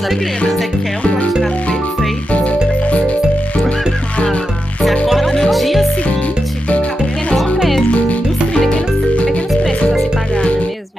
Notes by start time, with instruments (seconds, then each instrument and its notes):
Already playing: marimba G4
0.10 fingered electric bass G2, cowbell, long guiro
0.41 upright piano D4 G4 A#4, high conga, short guiro
0.57 high conga, short guiro
0.73 fingered electric bass G2, cowbell, low conga, long guiro
1.04 fingered electric bass G2, upright piano D4 G4 A4, high conga, low timbale, short guiro
1.20 marimba F4, short guiro
1.35 fingered electric bass D2, marimba C5, cowbell, long guiro
1.51 marimba F#5
1.66 upright piano D4 F#4 A4, marimba C6, high conga, short guiro
1.82 marimba D6, short guiro
1.98 fingered electric bass D2, marimba D6, cowbell, low conga, long guiro
2.29 fingered electric bass A1, upright piano D4 F#4 A4, marimba D5, high conga, short guiro
2.41 marimba C5
2.45 short guiro
2.50 marimba D5
2.60 fingered electric bass G1, marimba D5, cowbell, long guiro
2.71 marimba C5
2.82 marimba D5
2.92 upright piano D4 G4 A#4, marimba D5, high conga, short guiro
3.02 marimba C5
3.08 marimba D5, short guiro
3.23 fingered electric bass G1, marimba D5, cowbell, low conga, long guiro
3.55 fingered electric bass G1, upright piano D4 G4 A#4, high conga, low timbale, short guiro
3.71 short guiro
3.86 fingered electric bass G1, cowbell, long guiro
4.17 upright piano D4 G4 A#4, high conga, short guiro
4.33 high conga, short guiro
4.49 fingered electric bass G1, cowbell, low conga, long guiro
4.80 fingered electric bass G1, upright piano D4 G4 A#4, marimba D5, high conga, low timbale, short guiro
4.91 marimba C5
4.96 short guiro
5.00 marimba D5
5.11 fingered electric bass G1, marimba D5, cowbell, long guiro
5.21 marimba C5
5.32 marimba D5
5.42 upright piano D4 G4 A#4, marimba D5, high conga, short guiro
5.53 marimba C5
5.59 short guiro
5.64 marimba D5
5.74 fingered electric bass G1, marimba D5, cowbell, low conga, long guiro
6.05 fingered electric bass C2, upright piano D4 G4 C5, high conga, low conga, short guiro
6.22 short guiro
6.37 fingered electric bass D2, cowbell, long guiro
6.68 upright piano D4 F#4 A4, marimba D5, high conga, short guiro
6.83 short guiro
6.99 fingered electric bass D2, cowbell, low conga, long guiro
7.30 fingered electric bass A1, upright piano D4 F#4 A4, marimba C5, high conga, low timbale, short guiro
7.46 marimba F#4, short guiro
7.62 fingered electric bass G1, marimba D4, cowbell, high conga, long guiro
7.78 marimba A#3, high conga
7.93 upright piano D4 G4 A#4, high conga, short guiro
8.09 high conga, short guiro
8.24 fingered electric bass G1, cowbell, long guiro
8.40 low conga, high timbale
8.55 fingered electric bass G1, upright piano D4 G4 A#4, low conga, high timbale, short guiro
8.72 low conga, low timbale, short guiro
8.87 fingered electric bass G1, marimba D4 G4, cowbell, high conga, long guiro
9.03 marimba G4 A#4
9.18 upright piano D4 G4 A#4, cowbell, high conga, short guiro
9.34 high conga, short guiro
9.49 fingered electric bass G1, marimba A#4 D5, cowbell, high conga, low conga, long guiro
9.64 marimba A4 C5, high conga
9.80 fingered electric bass G1, upright piano D4 G4 A#4, marimba A#4 D5, cowbell, high conga, low timbale, short guiro
9.95 marimba A4 C5, short guiro
10.12 fingered electric bass G1, cowbell, high conga, low conga, long guiro
10.27 marimba G4 A#4
10.43 upright piano D4 G4 A#4, marimba G4 A#4, cowbell, high conga, short guiro
10.60 high conga, short guiro